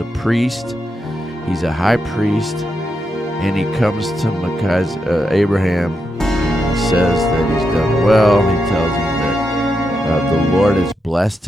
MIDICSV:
0, 0, Header, 1, 13, 480
1, 0, Start_track
1, 0, Tempo, 813008
1, 613, Time_signature, 6, 3, 24, 8
1, 1586, Tempo, 874636
1, 3986, Tempo, 818554
1, 6250, End_track
2, 0, Start_track
2, 0, Title_t, "Violin section"
2, 0, Program_c, 0, 48
2, 0, Note_on_c, 0, 77, 37
2, 593, Note_off_c, 0, 77, 0
2, 613, Note_on_c, 0, 79, 56
2, 3379, Note_off_c, 0, 79, 0
2, 3518, Note_on_c, 0, 77, 63
2, 4217, Note_off_c, 0, 77, 0
2, 4244, Note_on_c, 0, 82, 59
2, 4948, Note_off_c, 0, 82, 0
2, 4955, Note_on_c, 0, 82, 60
2, 5652, Note_off_c, 0, 82, 0
2, 5667, Note_on_c, 0, 80, 56
2, 6250, Note_off_c, 0, 80, 0
2, 6250, End_track
3, 0, Start_track
3, 0, Title_t, "Flute section"
3, 0, Program_c, 1, 73
3, 3517, Note_on_c, 1, 77, 57
3, 6250, Note_off_c, 1, 77, 0
3, 6250, End_track
4, 0, Start_track
4, 0, Title_t, "Violin section"
4, 0, Program_c, 2, 48
4, 0, Note_on_c, 2, 73, 36
4, 586, Note_off_c, 2, 73, 0
4, 609, Note_on_c, 2, 70, 55
4, 3399, Note_off_c, 2, 70, 0
4, 3512, Note_on_c, 2, 77, 65
4, 4214, Note_off_c, 2, 77, 0
4, 4241, Note_on_c, 2, 75, 62
4, 4481, Note_off_c, 2, 75, 0
4, 4484, Note_on_c, 2, 73, 54
4, 4720, Note_off_c, 2, 73, 0
4, 4720, Note_on_c, 2, 77, 65
4, 5668, Note_off_c, 2, 77, 0
4, 5676, Note_on_c, 2, 77, 56
4, 6250, Note_off_c, 2, 77, 0
4, 6250, End_track
5, 0, Start_track
5, 0, Title_t, "Oboe"
5, 0, Program_c, 3, 68
5, 3515, Note_on_c, 3, 73, 65
5, 6250, Note_off_c, 3, 73, 0
5, 6250, End_track
6, 0, Start_track
6, 0, Title_t, "Felt piano"
6, 0, Program_c, 4, 0
6, 0, Control_c, 4, 64, 127
6, 0, Note_on_c, 4, 34, 35
6, 0, Note_on_c, 4, 58, 33
6, 0, Note_on_c, 4, 61, 34
6, 0, Note_on_c, 4, 65, 36
6, 119, Note_off_c, 4, 58, 0
6, 120, Note_off_c, 4, 61, 0
6, 121, Note_off_c, 4, 65, 0
6, 140, Note_on_c, 4, 61, 31
6, 144, Note_on_c, 4, 65, 33
6, 353, Note_off_c, 4, 61, 0
6, 355, Note_off_c, 4, 65, 0
6, 373, Note_on_c, 4, 61, 36
6, 375, Note_on_c, 4, 58, 37
6, 378, Note_on_c, 4, 65, 38
6, 587, Note_off_c, 4, 61, 0
6, 588, Note_off_c, 4, 58, 0
6, 590, Note_off_c, 4, 65, 0
6, 606, Note_on_c, 4, 39, 49
6, 624, Control_c, 4, 64, 0
6, 627, Note_off_c, 4, 34, 0
6, 733, Control_c, 4, 64, 127
6, 841, Note_off_c, 4, 39, 0
6, 842, Note_on_c, 4, 65, 37
6, 845, Note_on_c, 4, 67, 41
6, 1063, Note_off_c, 4, 65, 0
6, 1065, Note_off_c, 4, 67, 0
6, 1087, Note_on_c, 4, 58, 39
6, 1094, Note_on_c, 4, 65, 41
6, 1094, Note_on_c, 4, 67, 45
6, 1310, Note_off_c, 4, 58, 0
6, 1313, Note_off_c, 4, 65, 0
6, 1313, Note_off_c, 4, 67, 0
6, 1335, Note_on_c, 4, 58, 38
6, 1336, Note_on_c, 4, 65, 39
6, 1336, Note_on_c, 4, 67, 42
6, 1563, Note_off_c, 4, 58, 0
6, 1563, Note_off_c, 4, 67, 0
6, 1564, Note_off_c, 4, 65, 0
6, 1582, Note_on_c, 4, 67, 37
6, 1583, Note_on_c, 4, 65, 35
6, 1803, Note_off_c, 4, 67, 0
6, 1804, Note_off_c, 4, 65, 0
6, 1827, Note_on_c, 4, 65, 33
6, 1828, Note_on_c, 4, 58, 31
6, 1831, Note_on_c, 4, 67, 34
6, 2048, Note_off_c, 4, 65, 0
6, 2049, Note_off_c, 4, 58, 0
6, 2050, Note_off_c, 4, 67, 0
6, 2070, Note_on_c, 4, 39, 40
6, 2082, Control_c, 4, 64, 0
6, 2178, Control_c, 4, 64, 127
6, 2304, Note_off_c, 4, 39, 0
6, 2308, Note_on_c, 4, 65, 27
6, 2309, Note_on_c, 4, 67, 30
6, 2528, Note_off_c, 4, 65, 0
6, 2528, Note_off_c, 4, 67, 0
6, 2544, Note_on_c, 4, 58, 28
6, 2549, Note_on_c, 4, 65, 26
6, 2551, Note_on_c, 4, 67, 30
6, 2767, Note_off_c, 4, 58, 0
6, 2769, Note_off_c, 4, 65, 0
6, 2771, Note_off_c, 4, 67, 0
6, 2784, Note_on_c, 4, 58, 26
6, 2787, Note_on_c, 4, 65, 26
6, 2788, Note_on_c, 4, 67, 31
6, 3010, Note_off_c, 4, 58, 0
6, 3011, Note_off_c, 4, 65, 0
6, 3011, Note_off_c, 4, 67, 0
6, 3029, Note_on_c, 4, 65, 28
6, 3033, Note_on_c, 4, 67, 29
6, 3253, Note_off_c, 4, 65, 0
6, 3256, Note_off_c, 4, 67, 0
6, 3281, Note_on_c, 4, 58, 29
6, 3282, Note_on_c, 4, 65, 28
6, 3283, Note_on_c, 4, 67, 29
6, 3494, Note_off_c, 4, 58, 0
6, 3494, Note_off_c, 4, 65, 0
6, 3495, Note_off_c, 4, 67, 0
6, 3515, Note_on_c, 4, 34, 66
6, 3526, Control_c, 4, 64, 0
6, 3603, Control_c, 4, 64, 127
6, 3747, Note_on_c, 4, 58, 47
6, 3987, Note_on_c, 4, 70, 48
6, 4139, Note_off_c, 4, 58, 0
6, 4236, Note_on_c, 4, 77, 50
6, 4384, Note_off_c, 4, 70, 0
6, 4483, Note_on_c, 4, 70, 50
6, 4620, Note_off_c, 4, 77, 0
6, 4716, Note_on_c, 4, 65, 52
6, 4862, Note_off_c, 4, 70, 0
6, 4932, Note_off_c, 4, 34, 0
6, 4948, Note_on_c, 4, 34, 58
6, 4967, Control_c, 4, 64, 0
6, 5063, Control_c, 4, 64, 127
6, 5097, Note_off_c, 4, 65, 0
6, 5191, Note_on_c, 4, 58, 42
6, 5428, Note_on_c, 4, 70, 47
6, 5570, Note_off_c, 4, 58, 0
6, 5670, Note_on_c, 4, 77, 53
6, 5810, Note_off_c, 4, 70, 0
6, 5901, Note_on_c, 4, 70, 50
6, 6052, Note_off_c, 4, 77, 0
6, 6147, Note_on_c, 4, 65, 46
6, 6250, Note_off_c, 4, 34, 0
6, 6250, Note_off_c, 4, 65, 0
6, 6250, Note_off_c, 4, 70, 0
6, 6250, End_track
7, 0, Start_track
7, 0, Title_t, "Harp"
7, 0, Program_c, 5, 46
7, 0, Note_on_c, 5, 46, 34
7, 0, Note_on_c, 5, 58, 31
7, 0, Note_on_c, 5, 65, 39
7, 0, Note_on_c, 5, 73, 38
7, 139, Note_off_c, 5, 58, 0
7, 146, Note_on_c, 5, 58, 33
7, 369, Note_off_c, 5, 65, 0
7, 376, Note_on_c, 5, 65, 43
7, 609, Note_on_c, 5, 51, 46
7, 630, Note_off_c, 5, 73, 0
7, 631, Note_off_c, 5, 46, 0
7, 841, Note_off_c, 5, 65, 0
7, 848, Note_on_c, 5, 65, 40
7, 1084, Note_on_c, 5, 70, 45
7, 1327, Note_off_c, 5, 65, 0
7, 1334, Note_on_c, 5, 65, 45
7, 1585, Note_on_c, 5, 55, 37
7, 1818, Note_off_c, 5, 65, 0
7, 1825, Note_on_c, 5, 65, 44
7, 2059, Note_off_c, 5, 51, 0
7, 2065, Note_on_c, 5, 51, 41
7, 2306, Note_off_c, 5, 55, 0
7, 2312, Note_on_c, 5, 55, 32
7, 2388, Note_off_c, 5, 58, 0
7, 2547, Note_off_c, 5, 70, 0
7, 2554, Note_on_c, 5, 70, 33
7, 2792, Note_off_c, 5, 65, 0
7, 2798, Note_on_c, 5, 65, 32
7, 3034, Note_off_c, 5, 55, 0
7, 3041, Note_on_c, 5, 55, 28
7, 3274, Note_off_c, 5, 65, 0
7, 3281, Note_on_c, 5, 65, 33
7, 3420, Note_on_c, 5, 46, 55
7, 3445, Note_on_c, 5, 53, 45
7, 3464, Note_off_c, 5, 65, 0
7, 3470, Note_on_c, 5, 65, 42
7, 3487, Note_off_c, 5, 70, 0
7, 3493, Note_on_c, 5, 70, 45
7, 3531, Note_off_c, 5, 51, 0
7, 3536, Note_off_c, 5, 55, 0
7, 5668, Note_off_c, 5, 46, 0
7, 5695, Note_off_c, 5, 53, 0
7, 5722, Note_off_c, 5, 65, 0
7, 5747, Note_off_c, 5, 70, 0
7, 6250, End_track
8, 0, Start_track
8, 0, Title_t, "French horn section"
8, 0, Program_c, 6, 60
8, 3512, Note_on_c, 6, 58, 92
8, 4214, Note_off_c, 6, 58, 0
8, 4236, Note_on_c, 6, 67, 100
8, 4954, Note_off_c, 6, 67, 0
8, 4955, Note_on_c, 6, 65, 73
8, 5192, Note_off_c, 6, 65, 0
8, 5196, Note_on_c, 6, 63, 73
8, 5312, Note_off_c, 6, 63, 0
8, 5325, Note_on_c, 6, 60, 72
8, 5432, Note_on_c, 6, 61, 79
8, 5436, Note_off_c, 6, 60, 0
8, 5549, Note_off_c, 6, 61, 0
8, 5559, Note_on_c, 6, 60, 74
8, 5673, Note_off_c, 6, 60, 0
8, 5682, Note_on_c, 6, 61, 79
8, 6154, Note_off_c, 6, 61, 0
8, 6155, Note_on_c, 6, 60, 74
8, 6250, Note_off_c, 6, 60, 0
8, 6250, End_track
9, 0, Start_track
9, 0, Title_t, "Viola section"
9, 0, Program_c, 7, 48
9, 0, Note_on_c, 7, 65, 34
9, 593, Note_off_c, 7, 65, 0
9, 616, Note_on_c, 7, 65, 58
9, 3380, Note_off_c, 7, 65, 0
9, 3514, Note_on_c, 7, 49, 64
9, 4932, Note_off_c, 7, 49, 0
9, 4958, Note_on_c, 7, 61, 58
9, 5654, Note_off_c, 7, 61, 0
9, 5670, Note_on_c, 7, 58, 55
9, 6250, Note_off_c, 7, 58, 0
9, 6250, End_track
10, 0, Start_track
10, 0, Title_t, "Clarinet"
10, 0, Program_c, 8, 71
10, 3514, Note_on_c, 8, 63, 79
10, 3746, Note_on_c, 8, 61, 62
10, 3754, Note_off_c, 8, 63, 0
10, 3980, Note_on_c, 8, 60, 61
10, 3989, Note_off_c, 8, 61, 0
10, 4231, Note_off_c, 8, 60, 0
10, 4235, Note_on_c, 8, 58, 62
10, 4939, Note_off_c, 8, 58, 0
10, 4962, Note_on_c, 8, 61, 78
10, 5667, Note_on_c, 8, 58, 63
10, 5676, Note_off_c, 8, 61, 0
10, 6250, Note_off_c, 8, 58, 0
10, 6250, End_track
11, 0, Start_track
11, 0, Title_t, "Cello section"
11, 0, Program_c, 10, 48
11, 0, Note_on_c, 10, 46, 35
11, 589, Note_off_c, 10, 46, 0
11, 609, Note_on_c, 10, 51, 55
11, 3377, Note_off_c, 10, 51, 0
11, 3511, Note_on_c, 10, 46, 66
11, 5641, Note_off_c, 10, 46, 0
11, 5666, Note_on_c, 10, 49, 56
11, 6250, Note_off_c, 10, 49, 0
11, 6250, End_track
12, 0, Start_track
12, 0, Title_t, "Double bass section"
12, 0, Program_c, 11, 48
12, 3519, Note_on_c, 11, 34, 65
12, 5645, Note_off_c, 11, 34, 0
12, 5671, Note_on_c, 11, 37, 55
12, 6250, Note_off_c, 11, 37, 0
12, 6250, End_track
13, 0, Start_track
13, 0, Title_t, "Drums"
13, 3515, Note_on_c, 9, 35, 72
13, 3515, Note_on_c, 9, 49, 72
13, 3570, Note_off_c, 9, 35, 0
13, 3570, Note_off_c, 9, 49, 0
13, 6250, End_track
0, 0, End_of_file